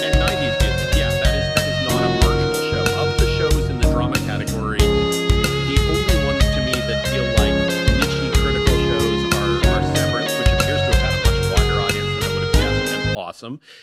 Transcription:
Already playing: grand piano D#3 A#3 C#4 F#4, lead electric guitar C#5
0.13 slap bass F#1, kick
0.28 slap bass F#1, lead electric guitar C#5, cross-stick, closed hi-hat
0.60 slap bass F#1, lead electric guitar C5, kick, closed hi-hat
0.78 closed hi-hat
0.92 slap bass F#1, lead electric guitar C#5, kick, closed hi-hat
1.10 closed hi-hat
1.25 slap bass F#1, lead electric guitar D#5, kick, closed hi-hat
1.57 slap bass F#1, cross-stick, closed hi-hat
1.88 slap bass F1, grand piano D#3 A#3 C#4 F4, lead electric guitar F#4, closed hi-hat
1.97 grand piano F#4
2.22 slap bass F#1, lead electric guitar A#4, kick, closed hi-hat
2.54 closed hi-hat
2.72 slap bass F#1
2.86 slap bass F#1, cross-stick, closed hi-hat
3.18 slap bass F#1, kick, closed hi-hat
3.51 slap bass F#1, kick, closed hi-hat
3.83 slap bass F#1, grand piano D#3 A#3 C#4 D#4, kick, closed hi-hat
4.15 slap bass F#1, cross-stick, closed hi-hat
4.47 slap bass C2, closed hi-hat
4.78 slap bass C#2, grand piano F3 G#3 C#4 G#4, lead electric guitar G#4, kick, closed hi-hat
5.12 closed hi-hat
5.29 slap bass C#2, kick
5.44 slap bass C#2, cross-stick, closed hi-hat
5.76 slap bass C#2, kick, closed hi-hat
5.94 closed hi-hat
6.08 slap bass C#2, lead electric guitar C#5, kick, closed hi-hat
6.41 slap bass C#2, lead electric guitar D#5, kick, closed hi-hat
6.73 slap bass C#2, cross-stick, closed hi-hat
7.05 slap bass C2, lead electric guitar C#5, closed hi-hat
7.37 slap bass C#2, grand piano F3 G#3 C#4 G#4, kick, closed hi-hat
7.69 lead electric guitar C5, closed hi-hat
7.88 slap bass C#2, kick
8.01 slap bass C#2, lead electric guitar A#4, cross-stick, closed hi-hat
8.34 slap bass C#2, lead electric guitar G#4, kick, closed hi-hat
8.66 slap bass C#2, grand piano F3 G#3 C#4 G#4, lead electric guitar F4, kick, closed hi-hat
9.00 slap bass C#2, closed hi-hat
9.31 slap bass C#2, cross-stick, closed hi-hat
9.63 slap bass F#1, grand piano D#3 A#3 C#4 F#4, lead electric guitar C#5, kick, closed hi-hat
9.95 lead electric guitar D#5, closed hi-hat
10.27 lead electric guitar C#5, closed hi-hat
10.46 slap bass F#1, kick
10.59 slap bass F#1, lead electric guitar C#5, cross-stick, closed hi-hat
10.92 slap bass F#1, lead electric guitar C5, kick, closed hi-hat
11.10 closed hi-hat
11.24 slap bass F#1, lead electric guitar A#4, kick, closed hi-hat
11.43 closed hi-hat
11.57 slap bass F#1, lead electric guitar G#4, kick, closed hi-hat
11.89 slap bass F#1, cross-stick, closed hi-hat
12.21 slap bass F#1, lead electric guitar A#4, closed hi-hat
12.53 slap bass G#1, grand piano D#3 G#3 B3 G#4, lead electric guitar C5, kick, closed hi-hat
12.61 grand piano C4
12.86 closed hi-hat
13.04 slap bass G#1

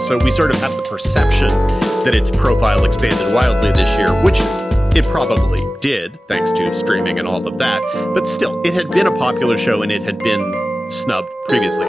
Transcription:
Already playing: tine electric piano G2 F3 A#3 A#4 C5, horn section A#3 G4 D5
0.07 vibraphone D5 D6
0.20 upright bass G1, vibraphone C5 C6, kick, closed hi-hat
0.41 closed hi-hat
0.53 snare, closed hi-hat
0.72 closed hi-hat
0.85 closed hi-hat
1.05 upright bass G1, closed hi-hat
1.15 upright bass F#1, tine electric piano F#3 E4 G#4 A4 B4, vibraphone G#4 G#5, kick, closed hi-hat
1.37 closed hi-hat
1.48 tine electric piano F#3 E4 G#4 A4 B4, vibraphone A4 A5, closed hi-hat
1.69 closed hi-hat
1.81 tine electric piano F#3 E4 G#4 A4 B4, snare, closed hi-hat
2.01 closed hi-hat
2.13 kick, closed hi-hat
2.33 upright bass G1, closed hi-hat
2.45 horn section C#4 B4 E5, vibraphone B4 B5, closed hi-hat
2.66 vibraphone C#5 C#6
2.76 upright bass A1, tine electric piano F#3 E4 G#4 A4 B4, vibraphone B4 B5, kick, closed hi-hat
2.99 closed hi-hat
3.11 snare, closed hi-hat
3.30 closed hi-hat
3.42 kick, closed hi-hat
3.62 upright bass G1, closed hi-hat
3.74 tine electric piano F#3 A3 E4 G#4 B4, vibraphone G#4 G#5, kick, closed hi-hat
3.95 closed hi-hat
4.07 upright bass F#1, vibraphone A4 A5, closed hi-hat
4.25 tine electric piano F#3 E4 F#4 A4 B4, kick, closed hi-hat
4.39 snare, closed hi-hat
4.59 closed hi-hat
4.71 upright bass G1, kick, closed hi-hat
4.91 kick, closed hi-hat
5.03 vibraphone B4 B5, closed hi-hat
5.23 vibraphone C#5 C#6, closed hi-hat
5.36 upright bass F#1, vibraphone B4 B5, kick, closed hi-hat
5.57 closed hi-hat
6.31 tine electric piano G2 F3 A#3 A4 C5, vibraphone A4 A5
6.65 tine electric piano G2 F3 A#3 A4 C5, vibraphone A#4 A#5
6.98 tine electric piano G2 F3 A#3 A4 C5
7.62 vibraphone C5 C6
7.83 vibraphone D5 D6
7.93 tine electric piano G2 F3 A#3 A4 C5, vibraphone C5 C6
8.89 tine electric piano G2 F3 A#3 A4 C5, vibraphone A4
8.94 vibraphone A5
9.24 vibraphone A#4 A#5
9.42 tine electric piano G2 F3 A#3 A#4 C5
10.20 vibraphone C5 C6
10.40 vibraphone D5 D6
10.53 vibraphone C5 C6
11.48 tine electric piano F#3 E4 G#4 A4 B4, vibraphone G#4 G#5
11.80 tine electric piano F#3 E4 G#4 A4 B4, vibraphone A4 A5

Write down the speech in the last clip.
So we sort of have the perception that its profile expanded wildly this year, which it probably did thanks to streaming and all of that. But still, it had been a popular show and it had been snubbed previously.